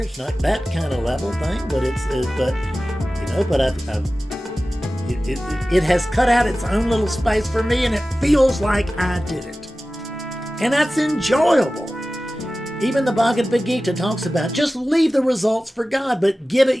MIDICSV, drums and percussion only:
0, 0, Header, 1, 2, 480
1, 0, Start_track
1, 0, Key_signature, 1, "minor"
1, 0, Tempo, 521739
1, 846, Time_signature, 4, 2, 24, 8
1, 13448, End_track
2, 0, Start_track
2, 0, Title_t, "Drums"
2, 22, Note_on_c, 9, 82, 52
2, 114, Note_off_c, 9, 82, 0
2, 131, Note_on_c, 9, 46, 70
2, 131, Note_on_c, 9, 82, 118
2, 223, Note_off_c, 9, 46, 0
2, 223, Note_off_c, 9, 82, 0
2, 258, Note_on_c, 9, 37, 89
2, 258, Note_on_c, 9, 82, 51
2, 259, Note_on_c, 9, 36, 97
2, 350, Note_off_c, 9, 37, 0
2, 350, Note_off_c, 9, 82, 0
2, 351, Note_off_c, 9, 36, 0
2, 363, Note_on_c, 9, 82, 78
2, 364, Note_on_c, 9, 36, 109
2, 455, Note_off_c, 9, 82, 0
2, 456, Note_off_c, 9, 36, 0
2, 498, Note_on_c, 9, 37, 100
2, 500, Note_on_c, 9, 82, 53
2, 590, Note_off_c, 9, 37, 0
2, 592, Note_off_c, 9, 82, 0
2, 604, Note_on_c, 9, 46, 48
2, 604, Note_on_c, 9, 82, 87
2, 696, Note_off_c, 9, 46, 0
2, 696, Note_off_c, 9, 82, 0
2, 739, Note_on_c, 9, 82, 49
2, 831, Note_off_c, 9, 82, 0
2, 846, Note_on_c, 9, 36, 118
2, 846, Note_on_c, 9, 82, 77
2, 938, Note_off_c, 9, 36, 0
2, 938, Note_off_c, 9, 82, 0
2, 981, Note_on_c, 9, 82, 61
2, 1073, Note_off_c, 9, 82, 0
2, 1089, Note_on_c, 9, 46, 59
2, 1089, Note_on_c, 9, 82, 100
2, 1181, Note_off_c, 9, 46, 0
2, 1181, Note_off_c, 9, 82, 0
2, 1218, Note_on_c, 9, 82, 52
2, 1310, Note_off_c, 9, 82, 0
2, 1323, Note_on_c, 9, 36, 100
2, 1323, Note_on_c, 9, 82, 82
2, 1415, Note_off_c, 9, 36, 0
2, 1415, Note_off_c, 9, 82, 0
2, 1461, Note_on_c, 9, 82, 62
2, 1553, Note_off_c, 9, 82, 0
2, 1565, Note_on_c, 9, 37, 100
2, 1565, Note_on_c, 9, 46, 57
2, 1565, Note_on_c, 9, 82, 94
2, 1657, Note_off_c, 9, 37, 0
2, 1657, Note_off_c, 9, 46, 0
2, 1657, Note_off_c, 9, 82, 0
2, 1699, Note_on_c, 9, 82, 65
2, 1791, Note_off_c, 9, 82, 0
2, 1806, Note_on_c, 9, 36, 125
2, 1809, Note_on_c, 9, 82, 71
2, 1898, Note_off_c, 9, 36, 0
2, 1901, Note_off_c, 9, 82, 0
2, 1935, Note_on_c, 9, 37, 83
2, 1941, Note_on_c, 9, 82, 56
2, 2027, Note_off_c, 9, 37, 0
2, 2033, Note_off_c, 9, 82, 0
2, 2050, Note_on_c, 9, 46, 70
2, 2050, Note_on_c, 9, 82, 119
2, 2142, Note_off_c, 9, 46, 0
2, 2142, Note_off_c, 9, 82, 0
2, 2177, Note_on_c, 9, 37, 94
2, 2178, Note_on_c, 9, 82, 52
2, 2269, Note_off_c, 9, 37, 0
2, 2270, Note_off_c, 9, 82, 0
2, 2282, Note_on_c, 9, 82, 79
2, 2283, Note_on_c, 9, 36, 108
2, 2374, Note_off_c, 9, 82, 0
2, 2375, Note_off_c, 9, 36, 0
2, 2419, Note_on_c, 9, 82, 49
2, 2511, Note_off_c, 9, 82, 0
2, 2523, Note_on_c, 9, 46, 50
2, 2523, Note_on_c, 9, 82, 80
2, 2615, Note_off_c, 9, 46, 0
2, 2615, Note_off_c, 9, 82, 0
2, 2658, Note_on_c, 9, 37, 93
2, 2658, Note_on_c, 9, 82, 49
2, 2750, Note_off_c, 9, 37, 0
2, 2750, Note_off_c, 9, 82, 0
2, 2766, Note_on_c, 9, 36, 124
2, 2766, Note_on_c, 9, 82, 75
2, 2858, Note_off_c, 9, 36, 0
2, 2858, Note_off_c, 9, 82, 0
2, 2901, Note_on_c, 9, 82, 62
2, 2993, Note_off_c, 9, 82, 0
2, 3010, Note_on_c, 9, 46, 58
2, 3010, Note_on_c, 9, 82, 100
2, 3102, Note_off_c, 9, 46, 0
2, 3102, Note_off_c, 9, 82, 0
2, 3139, Note_on_c, 9, 37, 96
2, 3139, Note_on_c, 9, 82, 57
2, 3231, Note_off_c, 9, 37, 0
2, 3231, Note_off_c, 9, 82, 0
2, 3244, Note_on_c, 9, 36, 106
2, 3244, Note_on_c, 9, 82, 84
2, 3336, Note_off_c, 9, 36, 0
2, 3336, Note_off_c, 9, 82, 0
2, 3382, Note_on_c, 9, 82, 60
2, 3474, Note_off_c, 9, 82, 0
2, 3486, Note_on_c, 9, 46, 59
2, 3486, Note_on_c, 9, 82, 94
2, 3578, Note_off_c, 9, 46, 0
2, 3578, Note_off_c, 9, 82, 0
2, 3620, Note_on_c, 9, 82, 66
2, 3712, Note_off_c, 9, 82, 0
2, 3726, Note_on_c, 9, 36, 116
2, 3729, Note_on_c, 9, 82, 72
2, 3818, Note_off_c, 9, 36, 0
2, 3821, Note_off_c, 9, 82, 0
2, 3862, Note_on_c, 9, 82, 55
2, 3954, Note_off_c, 9, 82, 0
2, 3971, Note_on_c, 9, 46, 68
2, 3971, Note_on_c, 9, 82, 118
2, 4063, Note_off_c, 9, 46, 0
2, 4063, Note_off_c, 9, 82, 0
2, 4098, Note_on_c, 9, 37, 91
2, 4098, Note_on_c, 9, 82, 52
2, 4190, Note_off_c, 9, 37, 0
2, 4190, Note_off_c, 9, 82, 0
2, 4203, Note_on_c, 9, 82, 78
2, 4204, Note_on_c, 9, 36, 107
2, 4295, Note_off_c, 9, 82, 0
2, 4296, Note_off_c, 9, 36, 0
2, 4340, Note_on_c, 9, 82, 51
2, 4432, Note_off_c, 9, 82, 0
2, 4444, Note_on_c, 9, 46, 49
2, 4444, Note_on_c, 9, 82, 82
2, 4536, Note_off_c, 9, 46, 0
2, 4536, Note_off_c, 9, 82, 0
2, 4579, Note_on_c, 9, 82, 49
2, 4671, Note_off_c, 9, 82, 0
2, 4686, Note_on_c, 9, 36, 125
2, 4686, Note_on_c, 9, 82, 73
2, 4778, Note_off_c, 9, 36, 0
2, 4778, Note_off_c, 9, 82, 0
2, 4821, Note_on_c, 9, 82, 60
2, 4913, Note_off_c, 9, 82, 0
2, 4930, Note_on_c, 9, 46, 57
2, 4930, Note_on_c, 9, 82, 99
2, 5022, Note_off_c, 9, 46, 0
2, 5022, Note_off_c, 9, 82, 0
2, 5059, Note_on_c, 9, 82, 56
2, 5151, Note_off_c, 9, 82, 0
2, 5164, Note_on_c, 9, 36, 99
2, 5164, Note_on_c, 9, 82, 84
2, 5256, Note_off_c, 9, 36, 0
2, 5256, Note_off_c, 9, 82, 0
2, 5302, Note_on_c, 9, 82, 58
2, 5394, Note_off_c, 9, 82, 0
2, 5406, Note_on_c, 9, 46, 58
2, 5406, Note_on_c, 9, 82, 101
2, 5407, Note_on_c, 9, 37, 101
2, 5498, Note_off_c, 9, 46, 0
2, 5498, Note_off_c, 9, 82, 0
2, 5499, Note_off_c, 9, 37, 0
2, 5540, Note_on_c, 9, 82, 66
2, 5632, Note_off_c, 9, 82, 0
2, 5646, Note_on_c, 9, 36, 119
2, 5650, Note_on_c, 9, 82, 74
2, 5738, Note_off_c, 9, 36, 0
2, 5742, Note_off_c, 9, 82, 0
2, 5777, Note_on_c, 9, 37, 80
2, 5782, Note_on_c, 9, 82, 54
2, 5869, Note_off_c, 9, 37, 0
2, 5874, Note_off_c, 9, 82, 0
2, 5891, Note_on_c, 9, 46, 71
2, 5891, Note_on_c, 9, 82, 117
2, 5983, Note_off_c, 9, 46, 0
2, 5983, Note_off_c, 9, 82, 0
2, 6018, Note_on_c, 9, 37, 87
2, 6019, Note_on_c, 9, 82, 51
2, 6110, Note_off_c, 9, 37, 0
2, 6111, Note_off_c, 9, 82, 0
2, 6124, Note_on_c, 9, 36, 110
2, 6124, Note_on_c, 9, 82, 82
2, 6216, Note_off_c, 9, 36, 0
2, 6216, Note_off_c, 9, 82, 0
2, 6261, Note_on_c, 9, 82, 51
2, 6353, Note_off_c, 9, 82, 0
2, 6365, Note_on_c, 9, 46, 50
2, 6365, Note_on_c, 9, 82, 86
2, 6457, Note_off_c, 9, 46, 0
2, 6457, Note_off_c, 9, 82, 0
2, 6500, Note_on_c, 9, 37, 90
2, 6500, Note_on_c, 9, 82, 48
2, 6592, Note_off_c, 9, 37, 0
2, 6592, Note_off_c, 9, 82, 0
2, 6606, Note_on_c, 9, 36, 119
2, 6606, Note_on_c, 9, 82, 74
2, 6698, Note_off_c, 9, 36, 0
2, 6698, Note_off_c, 9, 82, 0
2, 6741, Note_on_c, 9, 82, 64
2, 6833, Note_off_c, 9, 82, 0
2, 6850, Note_on_c, 9, 46, 60
2, 6850, Note_on_c, 9, 82, 96
2, 6942, Note_off_c, 9, 46, 0
2, 6942, Note_off_c, 9, 82, 0
2, 6979, Note_on_c, 9, 82, 55
2, 6980, Note_on_c, 9, 37, 97
2, 7071, Note_off_c, 9, 82, 0
2, 7072, Note_off_c, 9, 37, 0
2, 7084, Note_on_c, 9, 36, 103
2, 7084, Note_on_c, 9, 82, 81
2, 7176, Note_off_c, 9, 36, 0
2, 7176, Note_off_c, 9, 82, 0
2, 7222, Note_on_c, 9, 82, 59
2, 7314, Note_off_c, 9, 82, 0
2, 7326, Note_on_c, 9, 46, 58
2, 7326, Note_on_c, 9, 82, 96
2, 7418, Note_off_c, 9, 46, 0
2, 7418, Note_off_c, 9, 82, 0
2, 7460, Note_on_c, 9, 82, 64
2, 7552, Note_off_c, 9, 82, 0
2, 7566, Note_on_c, 9, 36, 121
2, 7570, Note_on_c, 9, 82, 72
2, 7658, Note_off_c, 9, 36, 0
2, 7662, Note_off_c, 9, 82, 0
2, 7702, Note_on_c, 9, 82, 53
2, 7794, Note_off_c, 9, 82, 0
2, 7811, Note_on_c, 9, 46, 68
2, 7811, Note_on_c, 9, 82, 112
2, 7903, Note_off_c, 9, 46, 0
2, 7903, Note_off_c, 9, 82, 0
2, 7938, Note_on_c, 9, 37, 92
2, 7939, Note_on_c, 9, 36, 97
2, 7939, Note_on_c, 9, 82, 50
2, 8030, Note_off_c, 9, 37, 0
2, 8031, Note_off_c, 9, 36, 0
2, 8031, Note_off_c, 9, 82, 0
2, 8043, Note_on_c, 9, 82, 77
2, 8044, Note_on_c, 9, 36, 112
2, 8135, Note_off_c, 9, 82, 0
2, 8136, Note_off_c, 9, 36, 0
2, 8178, Note_on_c, 9, 37, 100
2, 8180, Note_on_c, 9, 82, 51
2, 8270, Note_off_c, 9, 37, 0
2, 8272, Note_off_c, 9, 82, 0
2, 8285, Note_on_c, 9, 46, 47
2, 8285, Note_on_c, 9, 82, 83
2, 8377, Note_off_c, 9, 46, 0
2, 8377, Note_off_c, 9, 82, 0
2, 8419, Note_on_c, 9, 82, 48
2, 8511, Note_off_c, 9, 82, 0
2, 8527, Note_on_c, 9, 82, 67
2, 8619, Note_off_c, 9, 82, 0
2, 8662, Note_on_c, 9, 82, 56
2, 8754, Note_off_c, 9, 82, 0
2, 8770, Note_on_c, 9, 82, 95
2, 8862, Note_off_c, 9, 82, 0
2, 8899, Note_on_c, 9, 82, 49
2, 8991, Note_off_c, 9, 82, 0
2, 9003, Note_on_c, 9, 82, 76
2, 9095, Note_off_c, 9, 82, 0
2, 9141, Note_on_c, 9, 82, 56
2, 9233, Note_off_c, 9, 82, 0
2, 9246, Note_on_c, 9, 82, 87
2, 9338, Note_off_c, 9, 82, 0
2, 9379, Note_on_c, 9, 82, 60
2, 9471, Note_off_c, 9, 82, 0
2, 9490, Note_on_c, 9, 82, 67
2, 9582, Note_off_c, 9, 82, 0
2, 9622, Note_on_c, 9, 82, 50
2, 9714, Note_off_c, 9, 82, 0
2, 9731, Note_on_c, 9, 82, 106
2, 9823, Note_off_c, 9, 82, 0
2, 9858, Note_on_c, 9, 82, 47
2, 9950, Note_off_c, 9, 82, 0
2, 9963, Note_on_c, 9, 82, 73
2, 10055, Note_off_c, 9, 82, 0
2, 10100, Note_on_c, 9, 82, 46
2, 10192, Note_off_c, 9, 82, 0
2, 10204, Note_on_c, 9, 82, 76
2, 10296, Note_off_c, 9, 82, 0
2, 10339, Note_on_c, 9, 82, 47
2, 10431, Note_off_c, 9, 82, 0
2, 10447, Note_on_c, 9, 82, 72
2, 10539, Note_off_c, 9, 82, 0
2, 10581, Note_on_c, 9, 82, 58
2, 10673, Note_off_c, 9, 82, 0
2, 10690, Note_on_c, 9, 82, 95
2, 10782, Note_off_c, 9, 82, 0
2, 10819, Note_on_c, 9, 82, 52
2, 10911, Note_off_c, 9, 82, 0
2, 10924, Note_on_c, 9, 82, 73
2, 11016, Note_off_c, 9, 82, 0
2, 11062, Note_on_c, 9, 82, 55
2, 11154, Note_off_c, 9, 82, 0
2, 11166, Note_on_c, 9, 82, 93
2, 11258, Note_off_c, 9, 82, 0
2, 11300, Note_on_c, 9, 82, 61
2, 11392, Note_off_c, 9, 82, 0
2, 11410, Note_on_c, 9, 82, 67
2, 11502, Note_off_c, 9, 82, 0
2, 11542, Note_on_c, 9, 82, 50
2, 11634, Note_off_c, 9, 82, 0
2, 11651, Note_on_c, 9, 82, 105
2, 11743, Note_off_c, 9, 82, 0
2, 11779, Note_on_c, 9, 82, 47
2, 11871, Note_off_c, 9, 82, 0
2, 11884, Note_on_c, 9, 82, 74
2, 11976, Note_off_c, 9, 82, 0
2, 12020, Note_on_c, 9, 82, 46
2, 12112, Note_off_c, 9, 82, 0
2, 12125, Note_on_c, 9, 82, 74
2, 12217, Note_off_c, 9, 82, 0
2, 12259, Note_on_c, 9, 82, 45
2, 12351, Note_off_c, 9, 82, 0
2, 12366, Note_on_c, 9, 82, 71
2, 12458, Note_off_c, 9, 82, 0
2, 12501, Note_on_c, 9, 82, 57
2, 12593, Note_off_c, 9, 82, 0
2, 12609, Note_on_c, 9, 82, 92
2, 12701, Note_off_c, 9, 82, 0
2, 12738, Note_on_c, 9, 82, 51
2, 12830, Note_off_c, 9, 82, 0
2, 12843, Note_on_c, 9, 82, 77
2, 12935, Note_off_c, 9, 82, 0
2, 12981, Note_on_c, 9, 82, 52
2, 13073, Note_off_c, 9, 82, 0
2, 13085, Note_on_c, 9, 82, 91
2, 13086, Note_on_c, 9, 37, 91
2, 13177, Note_off_c, 9, 82, 0
2, 13178, Note_off_c, 9, 37, 0
2, 13219, Note_on_c, 9, 82, 62
2, 13311, Note_off_c, 9, 82, 0
2, 13329, Note_on_c, 9, 82, 69
2, 13421, Note_off_c, 9, 82, 0
2, 13448, End_track
0, 0, End_of_file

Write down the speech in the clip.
It's not that kind of level thing, but it's uh, but you know, but I've, I've it, it, it has cut out its own little space for me, and it feels like I did it. And that's enjoyable. Even the Bhagavad Gita talks about just leave the results for God, but give it